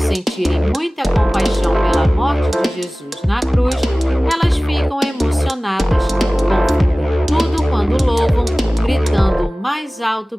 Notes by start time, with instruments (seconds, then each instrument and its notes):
Already playing: wobble bass D2
0.15 closed hi-hat
0.27 snare
0.45 wobble bass D2, closed hi-hat
0.75 cross-stick, closed hi-hat
1.04 wobble bass F1, snare, closed hi-hat
1.16 tine electric piano E4 F4 A4 C5, kick, cross-stick
1.34 wobble bass G1, closed hi-hat
1.40 closed hi-hat
1.46 snare, closed hi-hat
1.55 closed hi-hat
1.64 closed hi-hat
1.75 tine electric piano E4 F4 A4 C5
1.93 wobble bass D2, closed hi-hat
2.05 kick
2.53 tine electric piano E4 F4 A4 C5, closed hi-hat
2.64 snare
2.83 closed hi-hat
3.12 cross-stick, closed hi-hat
3.24 kick
3.42 wobble bass C2, closed hi-hat
3.54 kick
3.72 closed hi-hat
3.83 snare
4.01 closed hi-hat
4.31 cross-stick, closed hi-hat
4.37 cross-stick
4.43 wobble bass D2, kick, cross-stick
4.52 cross-stick
5.02 snare
5.20 wobble bass D2, closed hi-hat
5.50 cross-stick, closed hi-hat
5.79 wobble bass F1, snare, closed hi-hat
5.91 tine electric piano E4 F4 A4 C5, kick, cross-stick
6.09 wobble bass G1, closed hi-hat
6.21 snare
6.39 closed hi-hat
6.51 tine electric piano E4 F4 A4 C5
6.69 wobble bass D2, closed hi-hat
6.80 kick
7.28 wobble bass D2, closed hi-hat
7.40 snare
7.58 wobble bass D2, closed hi-hat
7.87 wobble bass D2, cross-stick
7.99 wobble bass D2, kick, closed hi-hat
8.17 closed hi-hat
8.29 kick
8.47 closed hi-hat
8.59 wobble bass A1, snare
8.77 closed hi-hat
8.88 wobble bass D2
9.06 cross-stick, closed hi-hat
9.18 wobble bass D1, tine electric piano E4 F4 A4 C5, kick